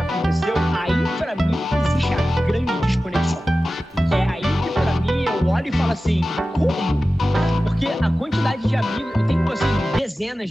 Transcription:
0.09 G3 B3 D4 F#4 B4
0.23 E2 G4, muted overdriven electric guitar stroke
0.42 A3 G4 A4
0.55 E2 G3 A3 B3 D4 F#4 A4 B4
0.73 A4, muted overdriven electric guitar stroke
0.87 E2 B3 B4, muted overdriven electric guitar stroke
1.05 G3 D4 F#4 A4
1.20 muted overdriven electric guitar stroke, muted fingered electric bass stroke
1.38 E2 E5, muted overdriven electric guitar stroke
1.52 G3 D4 F#4 A4
1.71 D2 D4 D5
1.85 E1 D5, muted overdriven electric guitar stroke
2.03 F#1 G3 D4 F#4 B4
2.17 E1 G3 D4 F#4 A4 D5
2.37 B4
2.49 muted overdriven electric guitar stroke
2.67 G3 D4 F#4 A4 A#4
2.82 B1 A4, muted overdriven electric guitar stroke
3.14 E2 G3 A3 D4 E4 F#4 G4 A4
3.33 muted overdriven electric guitar stroke
3.47 E2 G5, muted overdriven electric guitar stroke
3.65 G3 D4 F#4 A4
3.80 muted overdriven electric guitar stroke, muted fingered electric bass stroke
3.97 E2 E5, muted overdriven electric guitar stroke
4.11 B1 G3 A3 D4 F#4, muted overdriven electric guitar stroke
4.29 muted overdriven electric guitar stroke
4.43 F#1 G3 D4 F#4 A4 D5
4.62 G3 D4 F#4 B4
4.76 E1 G3 A3 D4 F#4 A4
5.08 B4, muted overdriven electric guitar stroke
5.27 G3 D4 F#4 A4 B4
5.41 E2, muted overdriven electric guitar stroke
5.72 E2 G3 D4 F#4 A4
5.91 muted overdriven electric guitar stroke
6.05 E2, muted overdriven electric guitar stroke
6.23 G3 D4 F#4 A4
6.37 G3 A3 D4 F#4, muted overdriven electric guitar stroke, muted fingered electric bass stroke
6.55 E2, muted overdriven electric guitar stroke
6.69 G3 D4 F#4 A4
6.89 D2
7.02 F#1, muted overdriven electric guitar stroke
7.20 G1 G3 D4 F#4 B4
7.34 A1 G3 B3 C4 D#4 E4 B4
7.43 E4
7.67 muted overdriven electric guitar stroke
7.86 G3 C4 E4 B4
7.99 E2, muted overdriven electric guitar stroke
8.32 A2 G3 C4 E4 B4
8.50 muted overdriven electric guitar stroke
8.64 A2 G3 E4 C5, muted overdriven electric guitar stroke
8.82 G3 C4 E4 B4
8.97 muted overdriven electric guitar stroke, muted fingered electric bass stroke
9.15 A2, muted overdriven electric guitar stroke
9.29 E2, muted overdriven electric guitar stroke
9.47 muted overdriven electric guitar stroke
9.60 G1 G3 B3 C4 E4 B4
9.79 G3 C4 E4 C5
9.93 A1 G3 A3 C4 E4 B4

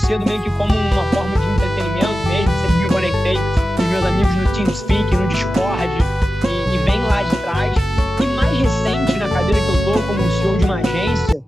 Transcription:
Already playing: G#1 G#4
0.03 F#4, kick, closed hi-hat
0.26 G#4, snare, closed hi-hat
0.47 F#1 E4, open hi-hat
0.69 E1 D3 G3 E4 G4, kick, crash
0.91 B4, kick, hi-hat pedal, open hi-hat
1.12 snare, clap, hi-hat pedal, open hi-hat
1.35 G1 A4 B4, kick, hi-hat pedal, open hi-hat
1.57 G4 B4, kick, snare, hi-hat pedal, open hi-hat
1.80 E4, clap, hi-hat pedal, open hi-hat
2.01 A4, snare, clap, hi-hat pedal, open hi-hat
2.24 F#1 G4, hi-hat pedal, open hi-hat
2.46 E1 G4 B4, kick, hi-hat pedal, open hi-hat
2.69 B4, kick, hi-hat pedal, open hi-hat
2.89 C#5, snare, clap, hi-hat pedal, open hi-hat
3.12 G1 A4, hi-hat pedal, open hi-hat
3.34 G4 B4, snare, hi-hat pedal, open hi-hat
3.56 E4, kick, clap, hi-hat pedal, open hi-hat
3.77 A4, snare, clap, hi-hat pedal, open hi-hat
4.01 G1 B2 A3 G4, hi-hat pedal, open hi-hat
4.23 G4, kick, hi-hat pedal, open hi-hat
4.46 B4, kick, hi-hat pedal, open hi-hat
4.66 snare, clap, hi-hat pedal, open hi-hat
4.89 G1 A4 B4, kick, hi-hat pedal, open hi-hat
5.12 G4 B4, kick, snare, hi-hat pedal, open hi-hat
5.34 E4, clap, hi-hat pedal, open hi-hat
5.55 A4, snare, clap, hi-hat pedal, open hi-hat
5.78 B1 B3 F#4, hi-hat pedal, open hi-hat
6.00 G1 G4 B4, kick, hi-hat pedal, open hi-hat
6.21 B4, kick, hi-hat pedal, open hi-hat
6.42 C#5, snare, clap, hi-hat pedal, open hi-hat
6.66 B1 A4, hi-hat pedal, open hi-hat
6.88 G4 B4, kick, snare, hi-hat pedal, open hi-hat
7.10 E4, kick, clap, hi-hat pedal, open hi-hat
7.31 snare, clap, hi-hat pedal, open hi-hat
7.53 G1 F#4 B4, hi-hat pedal, open hi-hat
7.76 F#1 C#3 A3 F#4 A4, kick, hi-hat pedal, open hi-hat
7.98 C#5, kick, hi-hat pedal, open hi-hat
8.18 C#5, snare, clap, hi-hat pedal, open hi-hat
8.41 A1 B4, kick, hi-hat pedal, open hi-hat
8.63 A4 C#5, kick, snare, hi-hat pedal, open hi-hat
8.86 F#4, clap, hi-hat pedal, open hi-hat
8.94 E5
9.07 snare, clap, hi-hat pedal, open hi-hat
9.22 D5
9.31 E1 A4, hi-hat pedal, open hi-hat
9.52 F#1 A4 C#5, kick, hi-hat pedal, open hi-hat
9.74 C#5, kick, hi-hat pedal, open hi-hat
9.94 B4, snare, clap, hi-hat pedal, open hi-hat
10.17 A1 B4 C#5, hi-hat pedal, open hi-hat
10.40 A4, hi-hat pedal, open hi-hat
10.62 F#4, kick, clap, hi-hat pedal, open hi-hat
10.84 B4, snare, clap, hi-hat pedal, open hi-hat
11.06 E1 A4, hi-hat pedal, open hi-hat
11.28 F#1 A3 A4, kick, hi-hat pedal, open hi-hat

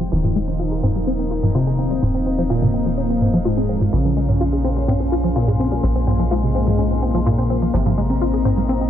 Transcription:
Already playing: F2 F3 F4 C5 G5
0.00 F3, closed hi-hat
0.12 D#1 D#3 F3 A#3 D#4 A#4 D#5, closed hi-hat
0.24 F3, closed hi-hat, mid tom
0.36 G#3
0.48 C#4 A#4, closed hi-hat
0.58 F4 F5, closed hi-hat
0.72 G#4, closed hi-hat
0.83 C4, mid tom
0.95 G3, closed hi-hat
1.07 C4, closed hi-hat
1.19 C4, closed hi-hat
1.31 F4
1.43 F3, closed hi-hat, mid tom
1.55 C3 C4 F4, closed hi-hat
1.67 G#4
1.79 C4
1.91 G3, closed hi-hat
2.02 D#1 C4 C5, closed hi-hat, mid tom
2.14 C4, closed hi-hat
2.26 C4
2.38 F3, closed hi-hat
2.50 A#2 A#3 F4, closed hi-hat
2.62 C3, closed hi-hat, mid tom
2.74 C4
2.86 F3, closed hi-hat
2.98 C#4, closed hi-hat
3.10 C4, closed hi-hat
3.21 C4, mid tom
3.34 F3, closed hi-hat
3.45 G#2 G#3 F4, closed hi-hat
3.57 C4, closed hi-hat
3.69 C4
3.81 F3, closed hi-hat, mid tom
3.93 A#1 C#3 F3 A#3 C#4 F4 C#5 G#5, closed hi-hat
4.05 F3, closed hi-hat
4.17 G#3
4.29 C#4, closed hi-hat, mid tom
4.40 F4 C6, closed hi-hat
4.53 G#4, closed hi-hat
4.64 C4
4.76 G3, closed hi-hat
4.88 C4, closed hi-hat, mid tom
5.00 C4, closed hi-hat
5.12 F4
5.24 F3, closed hi-hat
5.36 A#2 A#3 F4, closed hi-hat
5.48 G#4, closed hi-hat, mid tom
5.60 C4
5.72 G3, closed hi-hat
5.83 A#1 C4 D#5, closed hi-hat
5.95 C4, closed hi-hat
6.07 C4, mid tom
6.19 F3, closed hi-hat
6.31 G#2 G#3 F4, closed hi-hat
6.43 C3, closed hi-hat
6.55 C4
6.67 F3, closed hi-hat, mid tom
6.79 C#4, closed hi-hat
6.91 C4, closed hi-hat
7.02 C4
7.14 F3, closed hi-hat
7.26 A#2 A#3 F4, closed hi-hat, mid tom
7.38 C4, closed hi-hat
7.50 C4
7.62 F3, closed hi-hat
7.74 G#1 C3 F3 A#3 C4 D#4 C5, closed hi-hat
7.84 F3 A#5, closed hi-hat, mid tom
7.98 G#3
8.10 C4 D#5, closed hi-hat
8.21 F4, closed hi-hat
8.34 G#4, closed hi-hat
8.45 C4, mid tom
8.57 G3, closed hi-hat
8.69 C4, closed hi-hat
8.81 C4, closed hi-hat

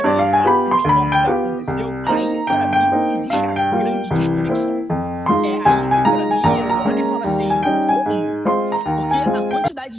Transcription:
0.04 G2 D5
0.19 F5
0.33 G#5
0.44 B3 F4 G4 B5
0.71 C6
0.85 D2
0.89 B5
1.12 G5
1.26 B3 F4 G4
1.68 C2
2.07 A#3 C4 D#4 A#5
2.47 G1 G5
2.73 G5
2.92 A#3 C4 D#4
3.30 G2 F5
3.56 G5
3.71 G3 A#3 F4
4.11 C2 E3
4.49 A#3 C4 E4
4.90 F2
5.26 G#3 D#4 F4 C6
5.65 C2 C3 G#5
5.91 G#5
6.05 G#3 D#4 F4 A#5
6.31 G#5
6.44 A#1 A#2 A#5
6.70 A#5
6.85 G#3 A#3 C#4
7.24 D#2 G3
7.50 G#5
7.63 G3 C#4 D#4 G5
7.89 G#5
8.06 G#2
8.45 G#3 C4 F4 C6
8.72 A#5
8.86 D#2
9.11 G#5
9.26 G#3 C4 F4
9.51 G5
9.64 D2 F5

